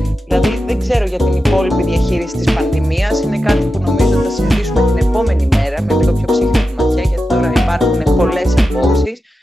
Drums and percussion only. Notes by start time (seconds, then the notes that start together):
0.05 closed hi-hat, shaker
0.18 closed hi-hat
0.31 closed hi-hat, shaker
0.43 kick, snare, closed hi-hat, shaker
0.56 closed hi-hat, shaker
0.69 closed hi-hat, shaker
0.80 closed hi-hat, shaker
0.94 kick, closed hi-hat, shaker
1.07 closed hi-hat, shaker
1.20 closed hi-hat, shaker
1.33 closed hi-hat, shaker
1.45 kick, snare, closed hi-hat, shaker
1.58 closed hi-hat, shaker
1.70 closed hi-hat
1.83 closed hi-hat, shaker
1.96 kick, closed hi-hat, shaker
2.08 closed hi-hat, shaker
2.22 closed hi-hat
2.34 closed hi-hat, shaker
2.47 kick, snare, closed hi-hat, shaker
2.60 closed hi-hat, shaker
2.73 closed hi-hat, shaker
2.84 closed hi-hat, shaker
2.97 kick, closed hi-hat, shaker
3.10 closed hi-hat, shaker
3.23 closed hi-hat, shaker
3.36 closed hi-hat, shaker
3.49 kick, snare, closed hi-hat, shaker
3.62 closed hi-hat, shaker
3.74 closed hi-hat
3.87 closed hi-hat, shaker
3.99 kick, closed hi-hat, crash, shaker
4.13 shaker
4.25 closed hi-hat, shaker
4.38 closed hi-hat, shaker
4.50 kick, snare, closed hi-hat, shaker
4.64 shaker
4.76 closed hi-hat
4.88 closed hi-hat, shaker
5.01 kick, closed hi-hat, shaker
5.14 closed hi-hat, shaker
5.27 closed hi-hat
5.40 closed hi-hat, shaker
5.52 kick, snare, closed hi-hat, shaker
5.65 closed hi-hat, shaker
5.77 closed hi-hat, shaker
5.90 closed hi-hat, shaker
6.03 kick, closed hi-hat, shaker
6.16 shaker
6.29 closed hi-hat, shaker
6.41 closed hi-hat, shaker
6.54 kick, snare, closed hi-hat, shaker
6.68 shaker
6.80 closed hi-hat
6.90 closed hi-hat, shaker
7.05 kick, closed hi-hat, shaker
7.18 closed hi-hat, shaker
7.30 closed hi-hat
7.43 closed hi-hat, shaker
7.56 kick, snare, closed hi-hat, shaker
7.69 closed hi-hat, shaker
7.81 closed hi-hat, shaker
7.94 closed hi-hat, shaker
8.07 kick, closed hi-hat, shaker
8.20 shaker
8.32 closed hi-hat, shaker
8.45 closed hi-hat, shaker
8.57 kick, snare, closed hi-hat, shaker
8.71 shaker
8.84 closed hi-hat
8.94 closed hi-hat, shaker